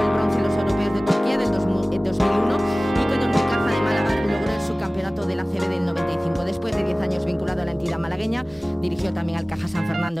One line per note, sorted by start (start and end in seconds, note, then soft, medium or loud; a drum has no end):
0.00 0.65 F1 loud
0.00 1.78 D#3 medium
0.00 0.80 G#3 medium
0.00 1.78 G#3 medium
0.00 0.80 C4 medium
0.00 1.78 C4 medium
0.00 0.81 D#4 medium
0.00 0.81 F4 medium
0.00 0.46 G4 medium
0.00 0.81 G4 loud
0.00 0.46 A#4 medium
0.32 closed hi-hat medium
0.69 1.04 G#1 loud
0.69 kick medium
0.69 closed hi-hat medium
1.06 1.93 G#3 medium
1.06 1.94 C4 medium
1.06 1.94 D#4 medium
1.06 1.94 F4 medium
1.06 1.95 A#4 medium
1.06 snare loud
1.06 closed hi-hat medium
1.45 2.21 G1 medium
1.45 closed hi-hat medium
1.83 closed hi-hat soft
2.20 2.92 F1 loud
2.20 4.05 D#3 medium
2.20 3.07 G#3 medium
2.20 4.05 C4 medium
2.20 3.07 C4 medium
2.20 3.07 D#4 medium
2.20 3.08 F4 medium
2.20 4.05 G4 medium
2.20 3.08 G4 loud
2.20 kick loud
2.20 closed hi-hat medium
2.59 closed hi-hat soft
2.95 3.72 F1 medium
2.95 3.68 C#4 medium
2.95 3.73 A#4 medium
2.95 kick medium
2.95 closed hi-hat soft
3.33 4.20 G#3 medium
3.33 4.20 C4 medium
3.33 3.72 D#4 medium
3.33 4.21 F4 medium
3.33 4.21 G4 medium
3.33 snare loud
3.33 closed hi-hat medium
3.52 3.70 F5 medium
3.71 4.06 G1 medium
3.71 4.43 D#4 medium
3.71 4.49 C5 medium
3.71 3.89 C5 medium
3.71 3.89 D#5 medium
3.71 closed hi-hat soft
3.91 4.09 G#4 medium
3.91 4.08 C5 medium
4.09 4.43 D2 medium
4.09 4.27 G4 medium
4.09 4.27 A#4 medium
4.09 kick loud
4.09 closed hi-hat soft
4.29 4.64 F4 medium
4.29 4.64 G#4 medium
4.46 5.22 D#2 medium
4.46 6.69 F3 soft
4.46 6.69 G#3 soft
4.46 5.22 C#4 medium
4.46 5.18 F4 medium
4.46 5.24 C#5 medium
4.46 kick medium
4.46 crash medium
4.85 closed hi-hat soft
5.21 6.69 F2 medium
5.21 5.58 C#4 medium
5.21 5.58 A#4 medium
5.21 closed hi-hat soft
5.59 5.78 C#4 medium
5.59 5.76 A#4 medium
5.59 cross-stick medium
5.59 closed hi-hat medium
5.97 6.70 F4 medium
5.97 6.68 C#5 medium
5.97 closed hi-hat soft
6.35 kick medium
6.35 closed hi-hat soft
6.72 7.44 D#2 medium
6.72 7.82 F3 soft
6.72 7.82 G#3 soft
6.72 7.83 C#4 medium
6.72 7.55 G#4 medium
6.72 7.53 D#5 medium
6.72 kick medium
6.72 closed hi-hat medium
7.11 closed hi-hat soft
7.48 7.83 C#2 medium
7.48 kick medium
7.48 closed hi-hat soft
7.86 8.58 D#2 medium
7.86 cross-stick medium
7.86 closed hi-hat medium
8.23 closed hi-hat soft
8.62 8.96 E2 medium
8.62 8.96 G#3 soft
8.62 8.96 C#4 soft
8.62 8.96 F4 soft
8.62 closed hi-hat soft
8.99 9.71 F2 loud
8.99 10.09 F3 soft
8.99 10.09 G#3 soft
8.99 10.09 D#4 medium
8.99 kick medium
8.99 closed hi-hat medium
9.38 closed hi-hat soft
9.75 10.09 G#2 medium
9.75 9.93 G#4 medium
9.75 9.93 C5 medium
9.75 closed hi-hat soft
9.94 10.09 F5 medium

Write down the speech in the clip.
el bronce en los europeos de Turquía del 2001 y con el Unicaja de Málaga logró el subcampeonato de la CB del 95. Después de 10 años vinculado a la entidad malagueña, dirigió también al Caja San Fernando